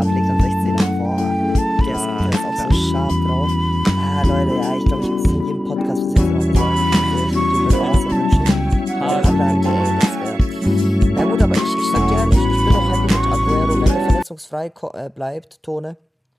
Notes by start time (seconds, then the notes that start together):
Already playing: F#2 F#3 A3 C#4 E4 A4
0.02 A5, closed hi-hat
0.40 kick, closed hi-hat
0.62 F#3 A3 C#4 E4, closed hi-hat
0.67 A4
0.79 F#5, snare, clap, closed hi-hat
1.05 G5
1.15 F#3 A3 C#4 E4, closed hi-hat
1.20 A4
1.38 F#3 A3 C#4
1.42 E4 G#4
1.50 A4
1.55 A5, kick, closed hi-hat
1.79 B5, kick
1.94 muted fretless electric bass stroke, closed hi-hat
2.18 F#2, snare, closed hi-hat
2.33 A5, snare, clap, closed hi-hat
2.58 muted fretless electric bass stroke
2.69 E2 G3 B3 C#4 E4 B5, kick, snare, closed hi-hat
2.74 F#4
2.95 closed hi-hat
3.09 E2, closed hi-hat
3.48 closed hi-hat
3.72 closed hi-hat
3.86 F#2, snare, clap, closed hi-hat
4.22 E2 G3 B3 C#4 E4, kick, closed hi-hat
4.27 F#4
4.46 G3 B3 C#4 E4, closed hi-hat
4.51 A4
4.62 closed hi-hat
4.86 kick
4.99 G3 B3 C#4 E4, closed hi-hat
5.04 F#4, muted fretless electric bass stroke
5.25 E2, kick, snare
5.40 B5
5.76 G3 B3 C#4 E4 G5
5.81 G4
6.15 E2 G3 B3 C#4 E4 C#5 E5 C#6, kick, closed hi-hat, shaker
6.20 F#4
6.41 shaker
6.55 G3 B3 C#4 F#4 B5, kick, closed hi-hat
6.76 closed hi-hat, shaker
6.93 G3 B3 C#4 F#4, finger snap, snare, clap, closed hi-hat, shaker
7.17 shaker
7.30 G3 B3 C#4 E4, closed hi-hat
7.34 F#4 C#6
7.54 G3 B3 C#4, shaker
7.58 E4 F#4
7.70 G3 B3 C#4 F#4 B5, kick, closed hi-hat, shaker
7.93 kick, shaker
8.08 G3 B3 C#4 E4, muted fretless electric bass stroke, closed hi-hat
8.12 F#3 A5
8.31 C#2, kick, shaker
8.46 G5, finger snap, snare, clap, closed hi-hat, shaker
8.70 kick, shaker
8.86 F#5, closed hi-hat, shaker
9.09 G3 B3 C#4 F#4, shaker
9.23 F#2 F#3 A3 C#4 E4 A4 A5 C#6, kick, closed hi-hat, shaker
9.28 F#4
9.48 shaker
9.64 D#3 G#3 C4 F4 A5, closed hi-hat
9.79 E3 A3 C#4 F#4
9.85 closed hi-hat, shaker
10.01 E3 A3 C#4, finger snap, snare, clap, closed hi-hat, shaker
10.05 F#4
10.26 shaker
10.40 muted fretless electric bass stroke, kick, closed hi-hat
10.62 F#3 A3 C#4, closed hi-hat, shaker
10.66 G2 E4 F#4
10.78 closed hi-hat, shaker
11.01 kick, shaker
11.15 E3 F#3 A3 C#4 E4 F#4, muted fretless electric bass stroke, closed hi-hat
11.20 F#4
11.39 F#2, kick, closed hi-hat, shaker
11.54 C#6, finger snap, muted clean electric guitar stroke, snare, clap, closed hi-hat, shaker
11.79 shaker
11.93 E1 E3 F#3 A3 C#4 E4 F#4, snare, open hi-hat, shaker
11.97 A4
12.18 closed hi-hat, shaker
12.31 A1 G3 B3 C#4 E4 B4 F#5 B5, kick, closed hi-hat, shaker
12.36 F#4
12.57 shaker
12.70 F#3 A#3 C4 F4, kick, closed hi-hat
12.87 G3 B3 C#4 F#4
12.94 shaker
13.09 G3 B3 C#4 F#4 C#6, finger snap, snare, clap, closed hi-hat, shaker
13.34 shaker
13.46 G3 B3 C#4 E4, closed hi-hat
13.51 G4
13.70 G3 B3 C#4 E4, closed hi-hat, shaker
13.75 F#4
13.86 G3 B3 C#4 F#4 A5, kick, closed hi-hat, shaker
14.09 kick, shaker